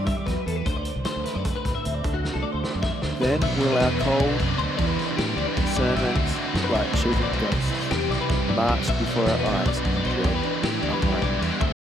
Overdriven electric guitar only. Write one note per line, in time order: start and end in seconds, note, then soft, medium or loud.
3.42 3.81 B2 medium
3.42 3.82 F#3 medium
3.42 3.83 B3 medium
3.42 3.85 D4 medium
3.82 4.18 B2 medium
3.82 4.05 F#3 medium
3.82 4.03 B3 medium
3.82 4.02 D4 medium
4.03 4.20 F#3 medium
4.03 4.21 B3 medium
4.03 4.22 D4 medium
4.20 4.58 B2 medium
4.20 4.42 F#3 loud
4.20 4.40 B3 loud
4.20 4.38 D4 loud
4.39 4.59 F#3 medium
4.39 4.61 B3 medium
4.39 4.62 D4 medium
4.59 4.78 B2 medium
4.59 4.78 F#3 medium
4.59 4.79 B3 medium
4.59 4.81 D4 medium
4.78 5.16 E3 medium
4.78 5.17 G3 medium
4.78 5.18 B3 loud
4.78 5.19 E4 loud
5.17 5.54 E3 medium
5.17 5.38 G3 medium
5.17 5.37 B3 medium
5.17 5.35 E4 medium
5.36 5.56 G3 medium
5.36 5.57 B3 medium
5.36 5.57 E4 medium
5.55 5.94 E3 loud
5.55 5.78 G3 loud
5.55 5.77 B3 loud
5.55 5.76 E4 loud
5.77 5.95 G3 medium
5.77 5.96 B3 medium
5.77 5.97 E4 medium
5.95 6.14 E3 medium
5.95 6.14 G3 medium
5.95 6.15 B3 medium
5.95 6.15 E4 medium
6.14 6.53 D3 medium
6.14 6.55 A3 medium
6.14 6.56 C4 medium
6.14 6.56 F#4 medium
6.54 6.92 D3 medium
6.54 6.77 A3 medium
6.54 6.75 C4 medium
6.54 6.73 F#4 medium
6.74 6.94 C4 medium
6.74 6.95 F#4 medium
6.78 6.93 A3 medium
6.93 7.32 D3 medium
6.93 7.15 A3 loud
6.93 7.14 C4 loud
6.93 7.12 F#4 loud
7.14 7.33 A3 medium
7.14 7.34 C4 medium
7.14 7.35 F#4 medium
7.33 7.51 D3 medium
7.33 7.52 A3 medium
7.33 7.52 C4 medium
7.33 7.52 F#4 medium
7.52 8.10 C3 medium
7.52 7.89 E3 medium
7.52 7.91 G3 medium
7.52 7.92 C4 loud
7.52 7.92 E4 medium
7.90 8.29 E3 medium
7.90 8.12 G3 medium
7.90 8.11 C4 medium
7.90 8.09 E4 medium
8.10 8.29 G3 medium
8.10 8.30 C4 medium
8.10 8.30 E4 medium
8.29 8.68 C3 loud
8.29 8.66 E3 loud
8.29 8.50 G3 medium
8.29 8.48 C4 loud
8.29 8.47 E4 loud
8.48 8.68 G3 medium
8.48 8.69 C4 medium
8.48 8.69 E4 medium
8.67 8.86 E3 medium
8.67 8.87 G3 medium
8.67 8.88 C4 medium
8.67 8.88 E4 medium
8.85 9.45 B2 medium
8.85 9.24 F#3 medium
8.85 9.26 B3 medium
8.85 9.27 D4 medium
8.85 9.28 F#4 medium
9.25 9.62 F#3 medium
9.25 9.46 B3 medium
9.25 9.46 D4 medium
9.25 9.44 F#4 medium
9.45 9.63 B3 medium
9.45 9.64 D4 medium
9.45 9.65 F#4 medium
9.63 10.03 B2 loud
9.63 10.02 F#3 medium
9.63 9.85 B3 loud
9.63 9.84 D4 loud
9.63 9.82 F#4 loud
9.83 10.03 B3 medium
9.83 10.05 D4 medium
9.83 10.04 F#4 medium
10.03 10.21 F#3 medium
10.03 10.21 B3 medium
10.03 10.23 D4 medium
10.03 10.24 F#4 medium
10.21 10.60 E3 medium
10.21 10.61 B3 medium
10.21 10.62 E4 medium
10.21 10.63 G4 loud
10.61 11.00 E3 medium
10.61 10.85 B3 medium
10.61 10.83 E4 medium
10.61 10.81 G4 loud
10.82 11.01 B3 medium
10.82 11.02 E4 medium
10.82 11.03 G4 medium
11.01 11.40 E3 loud
11.01 11.22 B3 medium
11.01 11.21 E4 loud
11.01 11.19 G4 loud
11.20 11.41 B3 medium
11.20 11.42 E4 medium
11.20 11.42 G4 medium
11.41 11.59 E3 medium
11.41 11.60 B3 medium
11.41 11.60 E4 medium
11.41 11.61 G4 loud
11.59 11.73 D3 medium
11.59 11.73 F#3 medium
11.59 11.73 A3 medium
11.59 11.73 D4 medium
11.59 11.73 F#4 medium
11.59 11.73 C5 medium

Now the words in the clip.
been. Then will our cold sermons, like sheeted ghosts, march before our eyes in dread array.